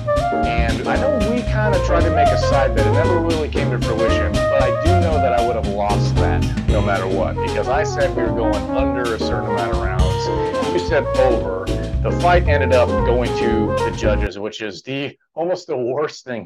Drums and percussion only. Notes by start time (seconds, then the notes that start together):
0.16 kick, snare, hi-hat pedal
0.43 brush sweep, kick, snare
0.58 kick
0.68 kick, snare, hi-hat pedal
0.83 snare
0.94 brush sweep, kick, snare
1.20 kick, snare, hi-hat pedal
1.36 snare
1.47 brush sweep, kick, snare
1.73 kick, snare, hi-hat pedal
1.99 brush sweep, kick, snare
2.25 kick, snare, hi-hat pedal
2.41 snare
2.51 brush sweep, kick, snare
2.77 kick, snare, hi-hat pedal
2.93 snare
3.03 brush sweep, kick, snare
3.29 kick, snare, hi-hat pedal
3.55 brush sweep, kick, snare
3.81 kick, snare, hi-hat pedal
3.97 snare
4.08 brush sweep, kick, snare
4.33 kick, snare, hi-hat pedal
4.59 brush sweep, kick, snare
4.85 kick, snare, hi-hat pedal
5.01 snare
5.11 brush sweep, kick, snare
5.37 kick, snare, hi-hat pedal
5.63 brush sweep, kick, snare
5.89 kick, snare, hi-hat pedal
6.04 snare
6.16 brush sweep, kick, snare
6.41 hi-hat pedal, high tom
6.57 high tom
6.68 brush sweep, kick, crash
6.94 snare, hi-hat pedal
7.10 snare
7.21 brush sweep, kick
7.47 snare, hi-hat pedal
7.62 snare
7.73 brush sweep, kick
8.00 snare, hi-hat pedal
8.26 brush sweep, kick
8.52 snare, hi-hat pedal
8.79 brush sweep, kick
9.04 snare, hi-hat pedal
9.20 snare
9.31 brush sweep, kick
9.57 snare, hi-hat pedal
9.73 kick, snare
9.84 brush sweep, kick
9.99 kick, ride
10.10 hi-hat pedal
10.36 brush sweep, kick
10.45 snare
10.53 snare
10.61 snare, hi-hat pedal
10.77 snare
10.88 brush sweep, kick
11.14 snare, hi-hat pedal
11.30 snare
11.41 brush sweep, kick
11.66 snare, hi-hat pedal
11.82 snare
11.93 brush sweep, kick
12.19 snare, hi-hat pedal
12.35 kick
12.46 brush sweep, kick
12.72 snare, hi-hat pedal
12.87 snare
12.98 brush sweep, kick
13.25 snare, hi-hat pedal
13.40 snare
13.51 brush sweep, kick
13.77 snare, hi-hat pedal
13.93 snare
14.03 brush sweep, kick